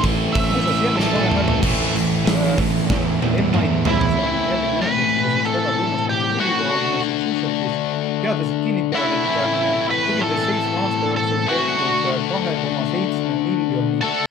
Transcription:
0.00 0.33 A1 medium
0.00 1.61 A2 medium
0.00 1.61 E3 medium
0.00 1.62 A3 loud
0.00 0.97 E4 medium
0.00 kick medium
0.04 0.98 A2 medium
0.04 0.98 E3 medium
0.04 0.98 A3 medium
0.04 0.98 C4 medium
0.04 open hi-hat medium
0.33 1.59 A1 medium
0.33 1.00 E5 loud
0.33 kick loud
0.33 open hi-hat medium
0.68 open hi-hat medium
0.97 1.61 A2 medium
0.97 1.61 E3 medium
0.97 1.62 A3 medium
0.97 1.62 C4 medium
0.97 1.58 A4 medium
0.97 snare medium
1.01 1.62 E4 medium
1.16 high tom medium
1.31 mid tom medium
1.48 floor tom medium
1.62 2.54 A1 medium
1.62 1.92 A2 medium
1.62 1.93 A2 medium
1.62 1.93 E3 medium
1.62 1.93 E3 loud
1.62 1.93 A3 loud
1.62 1.94 C4 loud
1.62 1.94 E4 loud
1.62 kick loud
1.62 crash loud
1.93 2.24 A2 medium
1.93 2.25 E3 medium
1.93 2.24 E3 medium
1.93 2.25 A3 medium
1.93 2.26 C4 medium
1.93 2.26 E4 medium
1.93 open hi-hat medium
2.25 2.57 A2 medium
2.25 2.56 A2 medium
2.25 2.57 E3 medium
2.25 2.56 E3 medium
2.25 2.58 A3 loud
2.25 2.58 C4 medium
2.25 2.58 E4 medium
2.25 snare loud
2.25 open hi-hat medium
2.58 2.90 A1 medium
2.58 2.89 A2 medium
2.58 2.87 A2 medium
2.58 2.90 E3 medium
2.58 2.87 E3 medium
2.58 2.90 A3 medium
2.58 2.90 C4 loud
2.58 2.91 E4 medium
2.58 kick medium
2.58 open hi-hat medium
2.90 4.13 E2 medium
2.90 3.20 A2 loud
2.90 3.19 A2 medium
2.90 3.21 E3 loud
2.90 3.19 E3 loud
2.90 3.22 A3 loud
2.90 3.22 C4 loud
2.90 3.22 E4 loud
2.90 kick loud
2.90 snare medium
3.22 3.53 A2 medium
3.22 3.51 A2 medium
3.22 3.54 E3 medium
3.22 3.51 E3 medium
3.22 3.54 A3 medium
3.22 3.55 C4 loud
3.22 3.55 E4 medium
3.22 high tom medium
3.38 high tom medium
3.54 3.83 A2 medium
3.54 3.84 A2 medium
3.54 3.85 E3 medium
3.54 3.83 E3 medium
3.54 3.85 A3 medium
3.54 3.86 C4 medium
3.54 3.86 E4 medium
3.54 mid tom medium
3.85 4.15 A2 medium
3.85 4.14 A2 medium
3.85 4.16 E3 medium
3.85 4.15 E3 medium
3.85 4.16 A3 medium
3.85 4.16 C4 loud
3.85 4.78 E4 medium
3.85 4.16 E4 medium
3.85 4.78 E5 medium
3.85 floor tom loud
4.01 floor tom loud
4.17 6.37 A2 loud
4.17 6.38 E3 loud
4.17 6.39 A3 loud
4.17 6.38 C4 loud
4.17 6.38 E4 loud
4.82 5.41 B4 medium
4.82 5.47 B5 loud
5.45 6.04 A4 medium
5.45 6.09 A5 medium
6.10 6.39 G4 medium
6.10 6.40 G5 loud
6.39 6.70 A2 medium
6.39 6.69 E3 medium
6.39 6.69 A3 medium
6.39 6.69 C4 medium
6.39 6.69 E4 medium
6.39 7.00 F#4 medium
6.39 6.99 F#5 medium
6.69 8.90 D3 loud
6.69 8.93 A3 loud
6.69 8.91 D4 loud
6.69 8.91 F#4 loud
8.92 9.24 D3 medium
8.92 9.24 A3 medium
8.92 9.23 D4 medium
8.92 9.85 E4 medium
8.92 9.23 F#4 loud
8.92 9.92 E5 medium
9.24 11.45 A2 loud
9.24 11.45 E3 loud
9.24 11.47 A3 loud
9.24 11.46 C4 loud
9.24 11.45 E4 loud
9.90 10.19 B4 medium
9.90 10.22 B5 medium
10.21 11.12 A4 medium
10.21 11.15 A5 medium
11.16 11.46 A4 medium
11.16 11.45 A5 loud
11.47 11.77 A2 medium
11.47 11.76 E3 medium
11.47 11.78 A3 medium
11.47 11.77 C4 loud
11.47 11.77 E4 loud
11.47 12.08 F#4 medium
11.47 12.07 F#5 medium
11.77 13.98 D3 loud
11.77 14.02 A3 loud
11.77 13.99 D4 loud
11.77 13.99 F#4 loud
14.01 14.26 D3 medium
14.01 14.26 A3 medium
14.01 14.26 D4 medium
14.01 14.26 F#4 loud
14.01 14.26 A4 medium
14.01 14.26 A5 loud

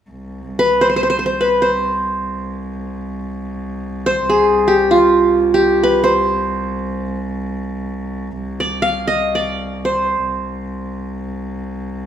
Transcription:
0.10 10.23 C2 medium
0.59 0.87 B4 medium
0.81 0.89 C5 medium
0.89 0.96 C5 medium
0.96 1.03 C5 medium
1.03 1.09 C5 medium
1.10 1.18 C5 medium
1.19 1.25 C5 soft
1.26 1.47 C5 medium
1.41 1.68 B4 medium
1.62 3.24 C5 medium
4.06 5.12 C5 medium
4.29 4.74 G#4 medium
4.68 5.54 G4 medium
4.91 6.25 F4 medium
5.54 6.80 G4 medium
5.83 6.10 B4 medium
6.04 7.18 C5 medium
8.60 9.13 D5 medium
8.82 9.71 F5 medium
9.07 9.41 D#5 medium
9.35 10.34 D5 medium
9.85 11.76 C5 medium
10.23 12.06 C2 medium

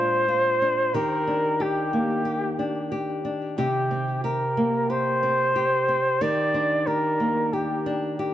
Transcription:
0.00 0.94 A#2 medium
0.00 1.02 G#3 medium
0.00 0.61 D4 medium
0.00 0.27 F4 medium
0.00 0.96 C5 loud
0.28 0.94 F4 medium
0.62 1.27 D4 medium
0.94 4.44 D#3 medium
0.94 1.60 G4 medium
0.94 1.63 A#4 loud
1.27 2.58 D4 medium
1.60 2.25 G4 medium
1.60 3.26 G4 loud
1.93 3.94 A#3 medium
2.25 2.91 G4 medium
2.59 3.24 D4 medium
2.92 3.58 G4 medium
3.25 3.65 D4 medium
3.58 6.22 C3 medium
3.58 4.20 G4 loud
3.58 4.24 G4 medium
3.91 5.22 C4 medium
4.24 4.89 G4 medium
4.24 4.92 A#4 medium
4.57 7.20 A#3 medium
4.90 5.55 G4 medium
4.90 6.23 C5 loud
5.23 5.87 C4 medium
5.56 6.21 G4 medium
5.88 6.29 C4 medium
6.21 8.33 D#3 medium
6.21 6.86 G4 medium
6.21 6.88 D5 loud
6.54 7.86 D4 medium
6.87 7.52 G4 medium
6.87 7.55 A#4 loud
7.20 8.33 A#3 medium
7.53 8.18 G4 medium
7.53 8.20 G4 medium
7.86 8.33 D4 medium
8.19 8.33 G4 medium

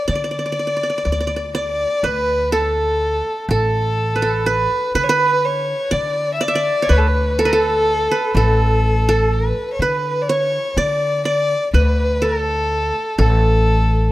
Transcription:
0.00 0.14 C#5 medium
0.08 0.87 D3 medium
0.08 0.15 D5 medium
0.08 1.52 D5 medium
0.15 0.24 D5 soft
0.24 0.31 D5 medium
0.31 0.38 D5 soft
0.39 0.45 D5 soft
0.46 0.52 D5 soft
0.52 0.59 D5 medium
0.59 0.67 D5 soft
0.67 0.76 D5 soft
0.77 0.83 D5 soft
0.83 0.89 D5 medium
0.90 0.97 D5 soft
0.98 1.05 D5 medium
1.05 1.84 D2 medium
1.05 1.12 D5 soft
1.12 1.20 D5 medium
1.20 1.27 D5 soft
1.27 1.36 D5 medium
1.36 1.54 D5 soft
1.55 2.53 D5 medium
1.55 2.07 D5 medium
2.03 3.20 D2 medium
2.03 3.13 B4 medium
2.03 2.53 B4 loud
2.52 3.50 A4 medium
2.52 3.46 A4 medium
3.49 4.65 A1 loud
3.49 4.22 A4 medium
3.49 4.48 A4 medium
4.16 4.46 B4 medium
4.22 5.39 A4 medium
4.46 4.95 B4 medium
4.95 5.73 D3 medium
4.95 5.09 B4 medium
4.95 5.05 B4 medium
5.03 5.12 C#5 medium
5.09 6.18 B4 medium
5.09 5.46 B4 medium
5.45 5.95 C#5 medium
5.91 6.70 D3 medium
5.91 6.40 D5 medium
5.91 6.34 D5 medium
6.34 6.45 E5 medium
6.41 6.55 D5 medium
6.41 6.94 D5 medium
6.48 7.40 E5 medium
6.55 7.54 D5 medium
6.82 7.85 C#5 medium
6.89 8.06 D2 medium
6.89 7.45 B4 medium
6.89 6.99 B4 medium
6.98 7.08 A4 medium
7.07 7.42 B4 medium
7.39 7.52 A4 medium
7.39 8.36 A4 loud
7.45 8.11 B4 medium
7.53 8.36 A4 medium
8.11 9.20 B4 medium
8.35 9.51 A1 loud
8.35 9.35 A4 medium
8.35 9.08 A4 medium
9.09 10.26 A4 medium
9.33 9.73 B4 medium
9.73 9.82 C#5 medium
9.79 10.57 D3 medium
9.79 10.23 B4 medium
9.79 10.91 B4 medium
10.22 10.31 D5 medium
10.29 10.79 C#5 medium
10.29 10.84 C#5 medium
10.77 11.54 D3 loud
10.77 11.25 D5 medium
10.77 11.26 D5 medium
11.25 12.24 D5 medium
11.25 11.71 D5 medium
11.74 12.90 D2 loud
11.74 12.83 B4 medium
11.74 12.25 B4 medium
12.22 13.18 A4 medium
12.22 13.20 A4 medium
13.18 14.12 A1 loud
13.18 14.12 A4 medium

